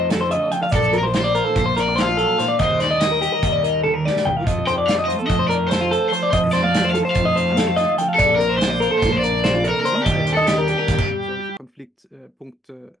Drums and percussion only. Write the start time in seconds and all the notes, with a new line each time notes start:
0.10 snare, closed hi-hat
0.31 closed hi-hat
0.52 closed hi-hat
0.72 kick, closed hi-hat
0.93 closed hi-hat
1.14 snare, closed hi-hat
1.35 closed hi-hat
1.56 kick, closed hi-hat
1.77 closed hi-hat
1.98 snare, closed hi-hat
2.19 closed hi-hat
2.39 snare, closed hi-hat
2.59 kick, closed hi-hat
2.80 snare, closed hi-hat
3.01 snare, closed hi-hat
3.22 closed hi-hat
3.43 kick, closed hi-hat
3.64 closed hi-hat
3.86 high tom
4.07 snare
4.16 snare
4.27 floor tom
4.47 kick, closed hi-hat
4.68 closed hi-hat
4.88 snare, closed hi-hat
5.10 closed hi-hat
5.30 kick, closed hi-hat
5.50 closed hi-hat
5.71 snare, closed hi-hat
5.93 closed hi-hat
6.13 closed hi-hat
6.33 kick, closed hi-hat
6.54 snare, closed hi-hat
6.74 snare, closed hi-hat
6.95 closed hi-hat
7.15 kick, closed hi-hat
7.37 closed hi-hat
7.57 snare, closed hi-hat
7.77 snare, closed hi-hat
7.98 closed hi-hat
8.19 kick, closed hi-hat
8.40 closed hi-hat
8.61 snare, closed hi-hat
8.82 closed hi-hat
9.02 kick, snare, closed hi-hat
9.24 closed hi-hat
9.44 snare, closed hi-hat
9.65 closed hi-hat
9.86 closed hi-hat
10.06 kick, closed hi-hat
10.27 closed hi-hat
10.47 snare, closed hi-hat
10.68 closed hi-hat
10.88 kick, snare, closed hi-hat
10.98 kick, crash